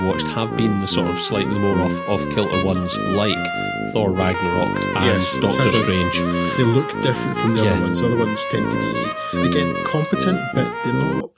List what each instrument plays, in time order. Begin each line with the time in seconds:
Already playing: trumpet A#4
0.08 tuba D#2, trumpet C5
0.21 trumpet A#4
0.31 trumpet G#4
0.49 tuba A#1, trumpet G4
0.90 tuba F2, trumpet A#4
1.04 trumpet G#4
1.24 trumpet G4
1.30 tuba C2, trumpet G#4
1.45 trumpet A#4
1.54 trumpet C5
1.71 tuba F2, trumpet A#4
1.84 trumpet C5
1.94 trumpet C#5
2.11 tuba D2
2.25 trumpet C5
2.34 trumpet A#4
2.44 trumpet C5
2.52 tuba C#2, trumpet C#5
2.75 trumpet D#5
2.80 trumpet C#5 D#5
2.92 tuba G#1, trumpet D#5
3.14 trumpet C#5
3.25 trumpet D#5
3.32 tuba F2, trumpet F5
3.53 tuba G1
3.74 tuba G#1
3.93 tuba A#1
4.13 tuba A#1, trumpet G#4
4.34 trumpet A#4
4.53 tuba G1
4.75 trumpet C5
4.93 tuba F1, trumpet A#4
5.04 trumpet C5
5.13 trumpet C#5
5.32 tuba C2, trumpet C5
5.42 trumpet A#4
5.53 trumpet C5
5.73 tuba A#1, trumpet C#5
5.82 trumpet D#5
5.92 trumpet C5
6.13 tuba F2, trumpet C#5
6.26 trumpet D#5
6.33 trumpet C#5
6.52 tuba F1, trumpet C5
6.64 trumpet A#4
6.73 trumpet G#4
6.92 tuba G#1, trumpet A#4
7.13 tuba A#1, trumpet F4
7.32 tuba A#1, trumpet G#4
7.48 trumpet C5
7.56 trumpet A#4
7.72 tuba F2
7.96 trumpet C5
8.13 tuba F1, trumpet A#4
8.25 trumpet C5
8.35 trumpet C#5
8.53 tuba A1, trumpet C5
8.65 trumpet A#4
8.73 trumpet C5
8.92 tuba A#1, trumpet C#5
9.04 trumpet D#5
9.14 trumpet D#5
9.33 tuba F2, trumpet C#5
9.44 trumpet D#5
9.53 trumpet C#5
9.73 tuba F1, trumpet C#5
9.84 trumpet C5
9.93 trumpet C#5
10.13 tuba C2, trumpet D#5
10.33 trumpet F5
10.52 tuba A#1, trumpet G#4
10.73 trumpet A#4
10.92 tuba C2
11.13 trumpet C5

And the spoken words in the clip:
watched have been the sort of slightly more off off kilter ones, like Thor Ragnarok and Yes, Doctor has a- Strange. They look different from the Yeah. other ones. The other ones tend to be again competent, but they're not.